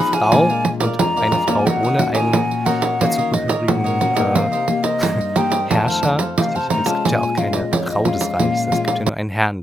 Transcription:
Already playing: nylon-string guitar F3 B3, cavaquinho D#4 G#4, flute B5
0.00 nylon-string guitar D#4 G#4, cavaquinho B4 F5
0.13 cavaquinho G#4 B4 F5, flute G#5, pandeiro
0.32 nylon-string guitar A#2 G#3 D4 F4, cavaquinho G#4 A#4 D5 F5, pandeiro
0.49 cavaquinho A#4 D5 F5, pandeiro
0.65 muted cavaquinho stroke, pandeiro
0.80 cavaquinho A#4 D5 F5, pandeiro
0.99 nylon-string guitar F2 G#3 D4 F4, flute A#5, pandeiro
1.16 cavaquinho A#4 D5 F5, pandeiro
1.31 nylon-string guitar G#3 D4 F4, cavaquinho G#4 A#4 D5 F5, pandeiro
1.47 nylon-string guitar A#3 C#4 F#4, cavaquinho A#4 D5 F5, pandeiro
1.59 flute G#5
1.66 nylon-string guitar D#3, cavaquinho F#4 A#4 C#5 D#5, flute F#5, pandeiro
1.83 cavaquinho A#4 C#5 D#5, pandeiro
1.98 nylon-string guitar A#3 C#4 F#4, muted cavaquinho stroke, pandeiro
2.14 cavaquinho A#4 C#5 D#5, flute G#5, pandeiro
2.33 nylon-string guitar A#2, cavaquinho F#4 A#4 C#5 D#5, pandeiro
2.51 pandeiro
2.65 nylon-string guitar A#3 C#4 F#4, cavaquinho F#4 A#4 C#5 D#5, flute F#5, pandeiro
2.81 cavaquinho A#4 C#5 D#5, pandeiro
3.00 nylon-string guitar D#3 A#3 C#4 F#4, cavaquinho F#4 A#4 C#5 D#5, flute F5, pandeiro
3.18 cavaquinho A#4 C#5 D#5, pandeiro
3.33 flute D#5, muted cavaquinho stroke, pandeiro
3.48 cavaquinho A#4 C#5 D#5, pandeiro
3.68 nylon-string guitar A#2 A#3 C#4 F#4, flute F#5, pandeiro
3.84 cavaquinho A#4 C#5 D#5, pandeiro
3.99 nylon-string guitar A#3 C#4 F#4, cavaquinho F#4 A#4 C#5 D#5, pandeiro
4.15 nylon-string guitar A#3 D#4 G4, cavaquinho A#4 C#5 D#5, pandeiro
4.35 nylon-string guitar C3, cavaquinho D#4 A#4 C5 D#5, flute F5, pandeiro
4.52 cavaquinho A#4 C5 D#5, pandeiro
4.68 nylon-string guitar A#3 D#4 G4, muted cavaquinho stroke, pandeiro
4.83 cavaquinho A#4 C5 D#5, flute D#5, pandeiro
5.02 nylon-string guitar G2, cavaquinho D#4 A#4 C5 D#5, pandeiro
5.21 pandeiro
5.35 nylon-string guitar A#3 D#4 G4, cavaquinho D#4 A#4 C5 D#5, flute G5, pandeiro
5.50 cavaquinho A#4 C5 D#5, pandeiro
5.69 nylon-string guitar F2 D#3 A3 C4, cavaquinho D#4 A4 C5 F5, flute A5, pandeiro
5.88 cavaquinho A4 C5 F5, pandeiro
6.03 muted cavaquinho stroke, pandeiro
6.18 cavaquinho A4 C5 F5, pandeiro
6.37 nylon-string guitar C3 D#3 A3 C4, flute F5, pandeiro
6.55 cavaquinho A4 C5 F5, flute A5, pandeiro
6.70 nylon-string guitar D#3 A3 C4, cavaquinho D#4 A4 C5 F5, flute A#5, pandeiro
6.86 nylon-string guitar G#3 C#4 F4, cavaquinho A4 C5 F5, flute A5, pandeiro
7.05 nylon-string guitar A#2, flute G#5, pandeiro
7.23 pandeiro
7.37 nylon-string guitar G#3 C#4 F4, flute F5, pandeiro
7.53 flute D#5, pandeiro
7.71 nylon-string guitar F2, flute C#5, pandeiro
7.90 flute D#5, pandeiro
8.04 nylon-string guitar G#3 C#4 F4, flute F5, pandeiro
8.21 pandeiro
8.39 nylon-string guitar A#2 G#3 C#4 F4, pandeiro
8.57 pandeiro
8.71 nylon-string guitar G#3 C#4 F4, pandeiro
8.88 pandeiro
9.06 nylon-string guitar F2 G#3

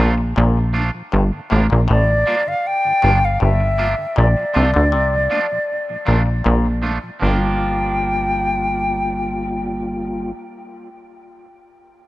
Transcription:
Already playing: clav A#2, clean electric guitar F3
0.00 analog synth bass A#1, clean electric guitar A3 D4 F4
0.18 tonewheel organ A#2 F3
0.36 analog synth bass A#1, clav A#2
0.55 tonewheel organ A#2 F3
0.73 clean electric guitar F3 A3 D4 F4, tonewheel organ A3 A#3 D4
0.94 tonewheel organ A#2 F3
1.12 analog synth bass G1, clav G2
1.32 tonewheel organ G2 D3
1.50 analog synth bass A1, clav A2, clean electric guitar F3 A#3 D4 F4, tonewheel organ G3 A#3 F4
1.70 analog synth bass A#1, clav A#2
1.88 analog synth bass A1, clav A2, flute D5
2.09 tonewheel organ G2 D3
2.26 clean electric guitar F3 A#3 D4 F4, tonewheel organ G3 A#3 F4
2.47 tonewheel organ G2 D3, flute F5
2.67 flute G5
2.85 tonewheel organ G2 D3
3.02 analog synth bass G1, clav G2, clean electric guitar F3 A#3 D4 F4, tonewheel organ G3 A#3 F4
3.23 tonewheel organ G2 D3, flute F5
3.40 analog synth bass G1, clav G2, flute E5
3.60 tonewheel organ G2 D3, muted clean electric guitar stroke
3.78 clean electric guitar F3 A#3 D4 F4, tonewheel organ G3 A#3 F4
3.99 tonewheel organ G2 D3
4.16 analog synth bass A#1, clav A#2, flute D5
4.37 tonewheel organ A#2 F3
4.54 analog synth bass C2, clav C3, clean electric guitar F3 A3 D4 F4, tonewheel organ A3 A#3 D4
4.74 analog synth bass D2, clav D3
4.92 analog synth bass C2, clav C3
5.13 tonewheel organ A#2 F3
5.30 clean electric guitar F3 A3 D4 F4, tonewheel organ A3 A#3 D4
5.52 tonewheel organ A#2 F3
5.90 tonewheel organ A#2 F3
6.05 analog synth bass A#1, clav A#2, clean electric guitar F3 A3 D4 F4, tonewheel organ A3 A#3 D4
6.26 tonewheel organ A#2 F3
6.44 analog synth bass A#1, clav A#2
6.65 tonewheel organ A#2 F3
6.82 clean electric guitar F3 A3 D4 F4, tonewheel organ A3 A#3 D4
7.03 tonewheel organ A#2 F3
7.20 analog synth bass G1, clean electric guitar F3 A#3 D4, tonewheel organ G3 A#3 F4, flute G5
7.24 clean electric guitar F4

